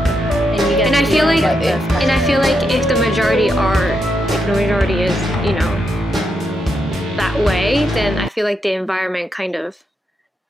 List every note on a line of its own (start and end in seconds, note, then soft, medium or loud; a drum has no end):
0.00 5.57 E4 medium
0.00 0.31 E5 loud
0.05 0.26 A1 medium
0.05 1.10 A2 medium
0.05 1.11 E3 medium
0.05 1.09 A3 medium
0.05 1.88 C#4 medium
0.05 1.88 A4 loud
0.05 kick loud
0.05 closed hi-hat medium
0.05 high conga medium
0.05 low conga medium
0.30 0.52 A1 medium
0.30 0.57 D5 loud
0.30 kick medium
0.30 closed hi-hat medium
0.45 low conga medium
0.58 0.79 A1 medium
0.58 1.07 C#5 loud
0.58 snare loud
0.58 closed hi-hat loud
0.84 1.05 A1 medium
0.84 closed hi-hat medium
0.97 low conga medium
1.10 1.31 A1 medium
1.10 1.90 A2 medium
1.10 1.92 E3 medium
1.10 1.88 A3 medium
1.10 1.66 E5 loud
1.10 closed hi-hat medium
1.36 1.79 D#2 medium
1.36 closed hi-hat medium
1.36 high conga loud
1.36 low conga loud
1.63 closed hi-hat medium
1.89 2.31 E1 medium
1.89 2.94 E2 medium
1.89 2.95 B2 medium
1.89 2.98 E3 medium
1.89 3.74 B3 medium
1.89 3.73 G#4 medium
1.89 2.65 D5 loud
1.89 kick loud
1.89 crash medium
1.89 high conga medium
1.89 low conga medium
2.16 kick medium
2.16 closed hi-hat medium
2.30 low conga medium
2.43 2.64 E1 medium
2.43 snare loud
2.43 closed hi-hat loud
2.56 high conga medium
2.56 low conga soft
2.69 2.90 E1 medium
2.69 3.36 C#5 loud
2.69 closed hi-hat medium
2.83 low conga medium
2.95 3.16 D2 medium
2.95 3.74 E2 medium
2.95 3.74 B2 medium
2.95 3.75 E3 medium
2.95 closed hi-hat loud
3.21 3.44 E1 medium
3.21 closed hi-hat medium
3.21 high conga loud
3.21 low conga loud
3.34 3.51 B4 medium
3.48 3.70 G#1 medium
3.48 3.75 D5 medium
3.48 closed hi-hat medium
3.74 3.96 A1 medium
3.74 4.79 A2 medium
3.74 4.80 E3 medium
3.74 4.79 A3 loud
3.74 5.58 C#4 medium
3.74 5.58 A4 loud
3.74 5.04 E5 loud
3.74 kick loud
3.74 closed hi-hat medium
3.74 high conga medium
3.74 low conga medium
4.01 4.23 A1 medium
4.01 closed hi-hat medium
4.14 low conga medium
4.28 4.49 A1 medium
4.28 snare loud
4.28 closed hi-hat loud
4.41 high conga medium
4.54 4.75 A1 medium
4.54 closed hi-hat medium
4.69 low conga medium
4.80 5.02 A1 medium
4.80 5.58 A2 medium
4.80 5.59 E3 medium
4.80 5.58 A3 medium
4.80 kick loud
4.80 high tom medium
4.96 low conga soft
5.07 5.49 A1 medium
5.07 snare medium
5.07 high conga loud
5.07 low conga loud
5.21 snare medium
5.34 floor tom medium
5.47 floor tom medium
5.60 5.84 A1 medium
5.60 6.91 A2 medium
5.60 6.93 E3 medium
5.60 6.91 A3 medium
5.60 8.28 C#4 medium
5.60 7.45 E4 medium
5.60 8.28 A4 medium
5.60 kick loud
5.60 closed hi-hat medium
5.60 high conga medium
5.60 low conga medium
5.87 6.11 A1 medium
5.87 closed hi-hat medium
6.01 low conga medium
6.13 6.61 F#2 medium
6.13 snare loud
6.13 closed hi-hat medium
6.40 closed hi-hat medium
6.54 high conga medium
6.54 low conga medium
6.67 6.91 D2 medium
6.67 kick loud
6.67 snare soft
6.67 closed hi-hat medium
6.92 7.17 F#2 medium
6.92 7.18 A2 medium
6.92 7.20 E3 medium
6.92 7.18 A3 medium
6.92 closed hi-hat medium
6.92 low conga medium
7.19 7.44 A1 medium
7.19 7.44 A2 medium
7.19 7.46 E3 medium
7.19 7.46 A3 medium
7.19 closed hi-hat medium
7.45 7.70 A1 medium
7.45 8.28 A2 medium
7.45 8.28 E3 medium
7.45 8.28 A3 medium
7.45 8.28 F#4 medium
7.45 kick loud
7.45 closed hi-hat medium
7.45 high conga medium
7.45 low conga medium
7.73 7.97 A1 medium
7.73 snare medium
7.87 snare medium
7.87 low conga medium
8.01 8.24 A1 medium
8.14 high tom soft